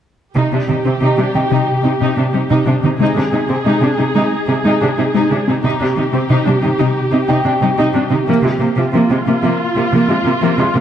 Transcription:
0.36 cello section C3, synth pluck C3, viola section D#4 G4
0.53 cello section C3, synth pluck C4, viola section D4
0.69 cello section C3, synth pluck D#3, viola section D#4
0.85 cello section C3, synth pluck C4, viola section C4
1.01 cello section C3, synth pluck C3, viola section D#4
1.18 cello section C3, synth pluck G3, viola section D4
1.35 cello section C3, synth pluck D#3, viola section D#4, grand piano G5
1.51 cello section C3, synth pluck C3, viola section D#4
1.84 cello section C3, synth pluck C4, viola section D#4
2.00 cello section C3, synth pluck C3, viola section D#4
2.17 cello section C3, synth pluck C4, viola section D4
2.33 cello section C3, synth pluck G3, viola section D#4
2.50 cello section C3, synth pluck C3, viola section D#4
2.66 cello section C3, synth pluck C4, viola section D4
2.83 cello section C3, synth pluck D#3, viola section D#4
2.99 cello section C3, synth pluck G#3, viola section D#4 G#4
3.16 cello section C3, viola section D4, synth pluck G#4
3.32 cello section C3, synth pluck C4, viola section D#4
3.49 cello section C3, viola section C4, synth pluck G#4
3.66 cello section C3, synth pluck G#3, viola section D#4
3.82 cello section C3, viola section D4, synth pluck D#4
3.99 cello section C3, synth pluck C4, viola section D#4
4.15 cello section C3, synth pluck G#3, viola section D#4
4.48 cello section C3, viola section D#4, synth pluck G#4
4.64 cello section C3, synth pluck G#3, viola section D#4
4.81 cello section C3, viola section D4, synth pluck G#4
4.97 cello section C3, synth pluck D#4, viola section D#4
5.14 cello section C3, synth pluck G#3, viola section D#4
5.30 cello section C3, viola section D4, synth pluck G#4
5.47 cello section C3, synth pluck C4, viola section D#4
5.63 cello section C3, synth pluck C3, viola section D#4 G4, grand piano A#5
5.81 cello section C3, synth pluck C4, viola section D4
5.97 cello section C3, synth pluck D#3, viola section D#4
6.13 cello section C3, viola section C4, synth pluck C4
6.29 cello section C3, synth pluck C3, viola section D#4
6.46 cello section C3, synth pluck G3, viola section D4
6.63 cello section C3, synth pluck D#3, viola section D#4
6.79 cello section C3, synth pluck C3, viola section D#4
7.12 cello section C3, synth pluck C4, viola section D#4
7.28 cello section C3, synth pluck C3, viola section D#4, grand piano G5
7.45 cello section C3, synth pluck C4, viola section D4
7.62 cello section C3, synth pluck G3, viola section D#4
7.78 cello section C3, synth pluck C3, viola section D#4
7.94 cello section C3, synth pluck C4, viola section D4
8.11 cello section C3, synth pluck D#3, viola section D#4
8.27 cello section C3, synth pluck F3, viola section A#3
8.44 cello section C3, viola section G#3, synth pluck F4
8.61 cello section C3, viola section A#3, synth pluck A#3
8.77 cello section C3, viola section F3, synth pluck F4
8.94 cello section C3, synth pluck F3, viola section A#3 F4
9.10 cello section C3, viola section G#3, synth pluck C4
9.27 cello section C3, viola section A#3, synth pluck A#3
9.44 cello section C3, synth pluck F3, viola section A#3
9.76 cello section C3, viola section A#3, synth pluck F4
9.93 cello section C3, synth pluck F3, viola section A#3
10.09 cello section C3, viola section G#3, synth pluck F4
10.25 cello section C3, viola section A#3, synth pluck C4
10.42 cello section C3, synth pluck F3, viola section A#3
10.58 cello section C3, viola section G#3, synth pluck F4, grand piano C6
10.75 cello section C3, viola section A#3, synth pluck A#3

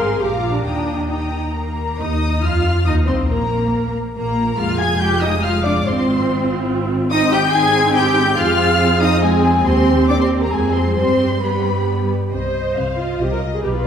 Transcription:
Already playing: double bass section G#1, cello section G#2, violin section F5 C6
0.00 viola section G#4
0.20 double bass section A#1, cello section A#2, viola section G4, violin section F5 A#5 D6
0.37 viola section F4
0.52 viola section D4
0.65 double bass section D#2, cello section D#3, viola section D4, violin section G5 A#5 D#6
1.08 viola section D#4, violin section G5 A#5 D#6
1.55 cello section A#3, violin section A#4 A#5
1.98 double bass section D#2, cello section D#4, viola section D#4, violin section D#5 D#6
2.43 double bass section F2, cello section F4, viola section F4, violin section F5 F6
2.85 double bass section D#2, cello section D#4, viola section D#4, violin section D#5 D#6
3.06 double bass section C2, cello section C4, viola section C4, violin section C5 C6
3.28 double bass section A#1, cello section A#3, viola section A#3, violin section A#4 A#5
4.15 double bass section A#1, cello section A#3, viola section A#3, violin section A#4 A#5
4.58 double bass section F1, viola section G#3 F4, cello section F4, violin section F5 F6
4.78 cello section G#4, violin section G#5 G#6
4.99 cello section G4, violin section G5 G6
5.21 cello section D#4, violin section D#5 D#6
5.42 viola section G#3 F4, cello section F4, violin section F5 F6
5.64 cello section D4, violin section D5 D6
5.85 double bass section G#1, viola section C4 F4, cello section C4, violin section C5 C6
7.10 viola section C4 D#4, cello section D#4, violin section D#5 D#6
7.32 cello section G4, violin section G5 G6
7.51 viola section C4 D#4, cello section G#4, violin section G#5 G#6
7.93 cello section G4, violin section G5 G6
8.36 double bass section F2, viola section C4 G#4, cello section F4, violin section F5 F6
9.01 cello section D#4, violin section D#5 D#6
9.22 cello section G#3, viola section C4 G#4, violin section G#4 G#5
9.65 double bass section D#2, cello section C4, viola section C4 G4, violin section C5 C6
10.08 cello section D4, violin section D5 D6
10.19 cello section C4, violin section C5 C6
10.41 cello section A#3, violin section A#4 A#5
10.52 double bass section F2, cello section G#3, viola section C4 G#4, violin section G#4 G#5
10.75 cello section C4, violin section C5 C6
10.97 double bass section G2, viola section G3 G4, cello section C4, violin section C5 C6
11.41 viola section G3 G4, cello section B3, violin section B4 B5
12.31 double bass section C2, cello section C3, viola section C5, violin section C5 D#5
12.55 violin section D#5
12.76 double bass section C2, cello section C3, violin section C5 F5
12.98 viola section F4, violin section D#5
13.19 double bass section C2, cello section C3, viola section G4, violin section C5 D#5
13.32 viola section A#4
13.41 violin section D#5
13.53 viola section G#4
13.62 double bass section B1, cello section B2, viola section G4, violin section B4
13.75 viola section F4

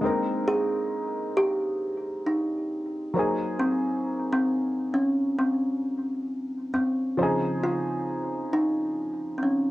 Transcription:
Already playing: kalimba D#4
0.01 felt piano G#3 A#3 C4
0.05 felt piano D#4 A#4
0.47 kalimba G#4
1.37 kalimba G4
2.26 kalimba D#4
3.14 felt piano F#3 A#3 D#4 C5
3.19 felt piano G#4
3.59 kalimba C4
4.33 kalimba C4
4.94 kalimba C#4
5.38 kalimba C4
6.74 kalimba C4
7.17 felt piano C#3 F3 C5
7.21 felt piano D#4 G#4
7.64 kalimba F4
8.53 kalimba D#4
9.38 kalimba C4
9.43 kalimba C#4

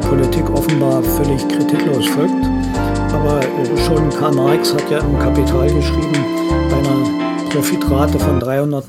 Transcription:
0.00 fingered electric bass G1, tine electric piano F3 G3 A#3 D4, string section A#3 G4 A5, maracas
0.04 soft synth lead F4, tine electric piano A4
0.23 maracas
0.36 soft synth lead E4, maracas
0.56 maracas
0.69 finger snap, maracas
0.91 maracas
1.03 fingered electric bass F1, tine electric piano F3 G3 A#3 D4, maracas
1.08 tine electric piano G4
1.24 maracas
1.39 soft synth lead D4, maracas
1.60 maracas
1.74 hollow-body jazz guitar A#3 F4 A4
1.93 maracas
2.07 soft synth lead C4, finger snap, maracas
2.28 maracas
2.42 fingered electric bass F#1
2.63 maracas
2.74 fingered electric bass G1, tine electric piano G3 A#3 D4 F4, soft synth lead D4, maracas
2.79 tine electric piano A#4
2.95 maracas
3.09 soft synth lead F4, maracas
3.29 maracas
3.42 finger snap, maracas
3.64 maracas
3.76 fingered electric bass A1, tine electric piano G3 A#3 D4 F4, maracas
3.81 tine electric piano C5
3.96 maracas
4.11 maracas
4.32 maracas
4.45 tine electric piano G3 A#3 D4 F4, hollow-body jazz guitar A#3 F4 A4
4.49 tine electric piano A#4
4.65 maracas
4.79 finger snap, maracas
5.00 fingered electric bass A#1, maracas
5.12 fingered electric bass D2, tine electric piano F3 C4 D4, string section E5 C6
5.17 soft synth lead D4, tine electric piano A4 E5
5.35 maracas
5.46 maracas
5.51 soft synth lead F4
5.68 maracas
5.81 soft synth lead E4, maracas
6.02 maracas
6.14 finger snap, maracas
6.37 maracas
6.49 fingered electric bass D2, tine electric piano F3 C4 D4 E4, maracas
6.54 tine electric piano C5
6.70 maracas
6.84 soft synth lead D4, maracas
7.05 maracas
7.20 hollow-body jazz guitar F3 C4 E4
7.38 maracas
7.51 finger snap, maracas
7.56 soft synth lead D4
7.72 maracas
7.87 fingered electric bass E2
8.08 maracas
8.19 fingered electric bass F2, tine electric piano G#3 C4 D#4 F4, string section G#4 G5 D#6, maracas
8.24 soft synth lead F4, tine electric piano G#4

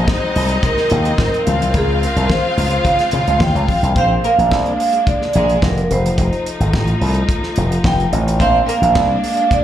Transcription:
Already playing: string section F#3 G#3 C4, violin section D#4 D#5, vibraphone C5
0.08 kick, snare, high conga
0.36 slap bass C2, open hi-hat
0.49 closed hi-hat
0.63 vibraphone A#4, kick, closed hi-hat, muted conga, low conga
0.77 snare
0.90 slap bass D#2, closed hi-hat, muted conga, low conga
1.05 closed hi-hat
1.18 slap bass G#2, kick, snare, high conga
1.34 closed hi-hat
1.46 slap bass C#2, string section C#3 G#3 F4, violin section F4 F5, closed hi-hat, high conga
1.61 slap bass C2, closed hi-hat, high conga
1.74 slap bass C#2, vibraphone G#4, kick, closed hi-hat, muted conga
2.03 vibraphone A#4, closed hi-hat
2.16 slap bass C2, closed hi-hat
2.30 vibraphone C5, kick, snare, high conga
2.57 slap bass C#2, open hi-hat
2.71 closed hi-hat
2.85 slap bass C#3, vibraphone F5, kick, closed hi-hat
2.99 snare, closed hi-hat
3.11 slap bass C#3, closed hi-hat, muted conga, low conga
3.27 slap bass C#2, closed hi-hat
3.40 slap bass D#2, vibraphone G5, kick, snare, high conga
3.55 slap bass C#2, closed hi-hat
3.68 kick, open hi-hat, high conga
3.83 slap bass C2, closed hi-hat
3.96 slap bass A#1, string section G#3 A#3 D4, violin section C4 C5, vibraphone F5, kick, closed hi-hat, muted conga
4.24 violin section A#3 A#4, vibraphone F5, closed hi-hat
4.38 slap bass A#1, closed hi-hat
4.51 slap bass C2, kick, snare, high conga
4.66 closed hi-hat
4.80 open hi-hat
4.93 closed hi-hat
5.07 vibraphone D5, kick, closed hi-hat, muted conga, low conga
5.22 snare
5.33 slap bass A#1, violin section G#3 G#4, closed hi-hat, muted conga, low conga
5.49 closed hi-hat
5.62 slap bass F1, vibraphone A#4, kick, snare, high conga
5.78 closed hi-hat
5.90 slap bass F1, string section F3 A3 D#4, vibraphone C5, closed hi-hat, high conga
6.06 closed hi-hat
6.18 slap bass F1, kick, closed hi-hat, muted conga
6.33 closed hi-hat
6.46 closed hi-hat
6.60 slap bass G#1, closed hi-hat
6.73 slap bass A1, kick, snare, high conga
6.87 closed hi-hat
7.01 slap bass C2, open hi-hat
7.14 closed hi-hat
7.29 kick, closed hi-hat
7.43 snare
7.56 slap bass F1, closed hi-hat, muted conga, low conga
7.72 closed hi-hat
7.84 slap bass F1, vibraphone G5, kick, snare, high conga
8.00 closed hi-hat
8.12 slap bass A1, closed hi-hat, high conga
8.28 closed hi-hat
8.39 slap bass A#1, string section G#3 A#3 D4, violin section C4 C5, vibraphone F5, kick, closed hi-hat, muted conga
8.67 violin section A#3 A#4, vibraphone F5, closed hi-hat
8.82 slap bass A#1, closed hi-hat
8.95 slap bass C2, kick, snare, clap, high conga
9.24 open hi-hat
9.37 closed hi-hat
9.51 vibraphone D5, kick, closed hi-hat, muted conga, low conga

